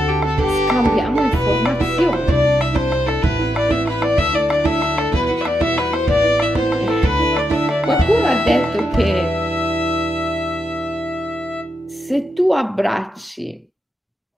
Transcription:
Already playing: D2 D3 C4 F#4 A4
0.07 G4, bodhran
0.22 C4 F#4 A4, bodhran
0.37 G1 G3 B3 D4 G4 A4, bodhran
0.41 G4
0.69 G3 B3 D4 A4, bodhran
0.83 G3 B3 D4 A4, bodhran
1.02 bodhran
1.15 B3 D4 A4, bodhran
1.20 A4
1.31 E1 E2 E3 G3 B3 E4 F#4 B4, bodhran
1.49 G3 B3 E4 F#4, bodhran
1.63 G3 B3 E4 F#4 D5, bodhran
1.80 E2 E3 G3 B3 E4 F#4 E5, bodhran
1.97 G3 B3 E4 F#4 B4
2.11 G3 B3 E4 F#4 C5, bodhran
2.27 C2 C3 G3 C4 D4 E4 D5, bodhran
2.44 C4 D4 E4
2.58 G3 C4 D4 E4 E5, bodhran
2.73 C3 G3 C4 D4 E4 C5, bodhran
2.90 G3 C4 D4 E4, bodhran
3.06 C4 D4 E4 A4, bodhran
3.22 A1 A2 E3 B3 C4 E4 B4, bodhran
3.38 B3 C4 E4, bodhran
3.53 E3 B3 C4 E4 D5, bodhran
3.69 A2 E3 B3 C4 E4 E5, bodhran
3.86 E3 B3 C4 E4 B4, bodhran
4.00 B3 C4 E4 D5, bodhran
4.15 D2 D3 F#3 A3 D4 E4 E5, bodhran
4.32 A3 D4 E4 D5, bodhran
4.49 F#3 A3 D4 E4 D5, bodhran
4.64 D3 F#3 A3 D4 E4 E5, bodhran
4.80 F#3 A3 D4 E4, bodhran
4.96 A3 D4 E4 A4, bodhran
5.12 E2 B2 G3 B3 E4 F#4 B4, bodhran
5.25 F#4 B4
5.29 G3 B3 E4, bodhran
5.36 B4
5.41 G3 E5
5.45 B3 E4 F#4 D5, bodhran
5.59 E2 B2 G3 B3 E4 F#4 E5, bodhran
5.76 G3 B3 E4 F#4 B4, bodhran
5.90 G3 B3 E4 F#4 C5, bodhran
6.06 A1 A2 E3 B3 C4 E4 D5, bodhran
6.24 B3 C4 E4, bodhran
6.39 E3 B3 C4 E4 E5, bodhran
6.50 D5
6.55 A2 E3 B3 C4 E4 C5, bodhran
6.71 E3 B3 C4 E4, bodhran
6.87 B3 C4 E4 A4, bodhran
7.02 D2 D3 F#3 A3 D4 E4 B4, bodhran
7.19 A3 D4 E4, bodhran
7.32 F#3 A3 D4 D5 E5
7.37 E4 D5, bodhran
7.50 D3 F#3 A3 D4 E4 E5, bodhran
7.54 E5
7.67 F#3 A3 D4 E4 D5, bodhran
7.84 A3 D4 E4 F#5, bodhran
7.98 E2 B2 E3 G3 D4 E4 E5, bodhran
8.16 E3 G3 D4 E4, bodhran
8.31 E3 G3 D4 E4
8.47 E2 B2 E3 G3 D4 E4, bodhran
8.63 E3 G3 D4 E4, bodhran
8.79 E3 G3 D4 E4, bodhran
8.91 E2 B2 E5, bodhran
8.95 E3 G3 E5
9.00 D4 E4

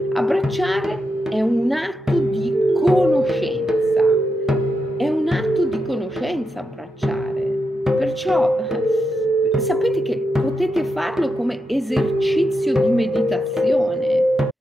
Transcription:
Already playing: G4
0.44 frame drum
0.84 frame drum
1.26 frame drum
2.07 frame drum
2.11 G4
2.53 A4
2.61 G4
2.69 F4
2.78 G4 D5
2.87 C5, frame drum
3.21 C5
3.29 A#4, frame drum
3.68 A4, frame drum
3.75 A#4
3.82 A4
4.10 G4
4.49 frame drum
5.31 frame drum
5.37 A4
5.45 G4
5.55 F4
5.64 G4
5.73 frame drum
6.16 frame drum
7.02 G4, frame drum
7.86 C5, frame drum
8.28 C5, frame drum
8.69 A#4, frame drum
8.78 A4
8.84 A#4
9.12 A4
9.52 G4, frame drum
10.35 frame drum
10.76 frame drum
11.17 frame drum
11.89 A4
11.96 G4, frame drum
12.74 C5, frame drum
13.14 A#4, frame drum
13.54 C5, frame drum
13.94 C5
14.39 frame drum

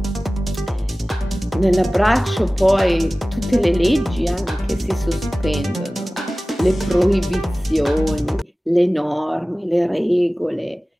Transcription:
0.04 G1 G3, open hi-hat, shaker
0.15 G1 A#3, closed hi-hat, shaker
0.26 G3, kick, closed hi-hat, shaker
0.36 G1 G3, closed hi-hat
0.47 G1 G3, open hi-hat, shaker
0.57 G1 G4, closed hi-hat, shaker
0.68 F3, kick, closed hi-hat, shaker
0.78 A1, closed hi-hat
0.89 A1, open hi-hat, shaker
1.00 A1, closed hi-hat, shaker
1.10 G4, kick, clap, closed hi-hat, shaker
1.21 A#1 G3, closed hi-hat
1.31 A#1 G3, open hi-hat, shaker
1.42 A#1, closed hi-hat, shaker
1.52 G3, kick, closed hi-hat, shaker
1.63 G1 G3, closed hi-hat
1.73 G1 G3, open hi-hat, shaker
1.84 G1 A#3, closed hi-hat, shaker
1.94 G3, kick, closed hi-hat, shaker
2.05 G2 G3, open hi-hat
2.16 G2 G3, open hi-hat, shaker
2.26 G2 G4, closed hi-hat, shaker
2.37 F3, kick, closed hi-hat, shaker
2.47 G1, closed hi-hat
2.58 G1, open hi-hat, shaker
2.69 G1, closed hi-hat, shaker
2.79 G4, kick, clap, closed hi-hat, shaker
2.90 G1 G3, closed hi-hat
3.00 G1 G3, open hi-hat, shaker
3.11 G1, closed hi-hat, shaker
3.21 G3, kick, closed hi-hat, shaker
3.32 G1 G3, closed hi-hat
3.42 G1 G3, open hi-hat, shaker
3.53 G1 A#3, closed hi-hat, shaker
3.63 G3, kick, closed hi-hat, shaker
3.74 G1 G3, closed hi-hat
3.85 G1 G3, open hi-hat, shaker
3.95 G1 G4, closed hi-hat, shaker
4.06 F3, kick, closed hi-hat, shaker
4.16 A1, closed hi-hat
4.27 A1, open hi-hat, shaker
4.38 A1, closed hi-hat, shaker
4.48 G4, kick, clap, closed hi-hat, shaker
4.59 A#1 G3, closed hi-hat
4.69 A#1 G3, open hi-hat, shaker
4.80 A#1, closed hi-hat, shaker
4.90 G3, kick, closed hi-hat, shaker
5.01 G1 G3, closed hi-hat
5.11 G1 G3, open hi-hat, shaker
5.22 G1 A#3, closed hi-hat, shaker
5.33 G3, kick, closed hi-hat, shaker
5.43 G2 G3, open hi-hat
5.54 G2 G3, open hi-hat, shaker
5.64 G2 G4, closed hi-hat, shaker
5.75 F3, closed hi-hat, shaker
5.85 closed hi-hat
5.96 G3, open hi-hat, shaker
6.07 closed hi-hat, shaker
6.17 G3, snare, clap, closed hi-hat, shaker
6.28 A3, snare, closed hi-hat
6.38 G4, open hi-hat, shaker
6.49 A3, snare, closed hi-hat, shaker
6.59 G3, kick, closed hi-hat, crash, shaker
6.70 G1 G3, closed hi-hat, shaker
6.80 G1 G3, cross-stick, open hi-hat, shaker
6.91 G1 A#3, closed hi-hat, shaker
7.02 G3, kick, closed hi-hat, shaker
7.12 G1 G3, closed hi-hat, shaker
7.23 G1 G3, open hi-hat, shaker
7.33 G1 G4, cross-stick, closed hi-hat, shaker
7.44 F3, kick, closed hi-hat, shaker
7.54 A1, closed hi-hat, shaker
7.65 A1, open hi-hat, shaker
7.76 A1, closed hi-hat, shaker
7.86 G4, kick, cross-stick, clap, closed hi-hat, shaker
7.97 A#1 G3, closed hi-hat, shaker
8.07 A#1 G3, open hi-hat, shaker
8.18 A#1, closed hi-hat, shaker
8.28 G3, kick, closed hi-hat, shaker

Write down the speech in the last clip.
Nell'abbraccio poi tutte le leggi anche si sospendono, le proibizioni, le norme, le regole.